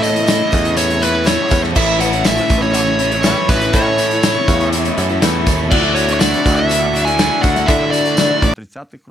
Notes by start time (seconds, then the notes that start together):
Already playing: A2 E3 A3 C#4 E4 A4 C#5
0.02 A3 C#4 E4 D#5, closed hi-hat, tambourine
0.13 A3 C#4 E4, closed hi-hat
0.26 A2 E3 A3 C#4 E4, snare, closed hi-hat, tambourine
0.51 E2 E3 A3 C#4 E4, kick, closed hi-hat, tambourine
0.64 A3 C#4 E4, closed hi-hat
0.76 E3 A3 C#4 E4 C#5, closed hi-hat, tambourine
0.88 A3 C#4 E4, closed hi-hat, tambourine
1.00 E3 A3 C#4 E4 B4, closed hi-hat
1.12 A3 C#4 E4, tambourine
1.24 A2 E3 A3 C#4 E4 C#5, snare, closed hi-hat, tambourine
1.49 E2 E3 A3 C#4 E4, kick, closed hi-hat, tambourine
1.62 A3 C#4 E4, snare, tambourine
1.75 A1 A2 E3 A3 C#4 E4 E5, kick, crash
2.00 A3 C#4 E4 F#5, closed hi-hat, tambourine
2.12 A3 C#4 E4, closed hi-hat
2.24 A2 E3 A3 C#4 E4 E5, snare, closed hi-hat, tambourine
2.37 closed hi-hat, tambourine
2.49 A1 E3 A3 C#4 E4, kick, closed hi-hat, tambourine
2.61 A3 C#4 E4 C#5, tambourine
2.73 E3 A3 C#4 E4, closed hi-hat, tambourine
2.86 A3 C#4 E4, tambourine
2.99 E3 A3 C#4 E4, closed hi-hat
3.12 A3 C#4 E4, closed hi-hat
3.23 A2 E3 A3 C#4, snare, closed hi-hat, tambourine
3.27 E4
3.36 tambourine
3.49 A1 E3 A3 C#4 B4, kick, closed hi-hat, tambourine
3.53 E4
3.61 closed hi-hat, tambourine
3.73 A2 E3 A3 C#4 E4 C#5, kick, closed hi-hat
3.86 tambourine
3.98 A3 C#4 E4, closed hi-hat, tambourine
4.11 A3 C#4 E4, closed hi-hat
4.23 A2 E3 A3 C#4 E4, snare, closed hi-hat, tambourine
4.36 tambourine
4.48 E2 E3 A3 C#4 E4, kick, closed hi-hat, tambourine
4.61 A3 C#4 E4, closed hi-hat, tambourine
4.72 E3 A3 C#4 E4, closed hi-hat, tambourine
4.85 A3 C#4 E4, closed hi-hat, tambourine
4.97 F#2 E3 A3 C#4 E4, closed hi-hat, tambourine
5.09 A3 C#4 E4, tambourine
5.22 E2 A2 E3 A3 C#4 E4, snare, closed hi-hat, tambourine
5.35 tambourine
5.46 D#2 E3 A3 C#4 E4, kick, closed hi-hat, tambourine
5.58 A3 C#4 E4, tambourine
5.71 D2 D3 F#3 A3 D4 E4 F#4 D5 F#5, kick, crash
5.95 A3 D4 F#4 C#5, closed hi-hat, tambourine
6.07 A3 D4 E4, closed hi-hat
6.14 C#5
6.19 D3 F#3 A3 D4 E4 F#4 D5, snare, closed hi-hat, tambourine
6.33 closed hi-hat, tambourine
6.44 D2 F#3 A3 D4 E4, kick, closed hi-hat, tambourine
6.56 A3 D4 E4 E5, tambourine
6.69 F#3 A3 D4 E4, closed hi-hat, tambourine
6.81 A3 D4 E4
6.93 F#3 A3 D4 E4 F#4, closed hi-hat
7.05 A3 D4 E4 G#5, closed hi-hat, tambourine
7.18 D3 F#3 A3 D4 E4 F#4, snare, closed hi-hat, tambourine
7.31 tambourine
7.42 D2 F#3 A3 D4 E4 F#4 F#5, kick, closed hi-hat, tambourine
7.55 A3 D4 E4, snare, closed hi-hat, tambourine
7.67 D3 F#3 A3 D4 E4 F#4 E5, kick, closed hi-hat
7.91 A3 D4 F#4 D5, closed hi-hat, tambourine
8.05 A3 D4 E4, closed hi-hat
8.17 D3 F#3 A3 D4 E4 F#4, snare, closed hi-hat, tambourine
8.29 tambourine
8.42 A1 F#3 A3 D4 E4, kick, closed hi-hat